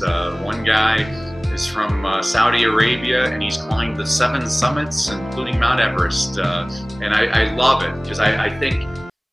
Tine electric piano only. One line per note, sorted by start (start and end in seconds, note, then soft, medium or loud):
0.06 1.80 F3 medium
0.06 1.80 C4 medium
0.06 1.82 A4 medium
0.06 1.81 E5 medium
1.88 3.16 F3 medium
1.88 3.17 A#3 medium
1.88 3.17 D4 medium
1.88 3.18 A4 medium
3.24 4.98 D#3 medium
3.24 4.99 A#3 medium
3.24 5.00 G4 medium
3.24 4.99 D5 medium
5.06 7.25 C3 loud
5.06 7.26 G3 medium
5.06 7.27 A#3 medium
5.06 7.27 E4 loud
7.33 9.07 F3 medium
7.33 9.08 C4 medium
7.33 9.09 A4 loud
7.33 9.08 E5 medium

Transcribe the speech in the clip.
Uh, one guy, is from uh, Saudi Arabia, and he's climbed the seven summits, including Mount Everest. Uh, and I, I, love it because I, I, think,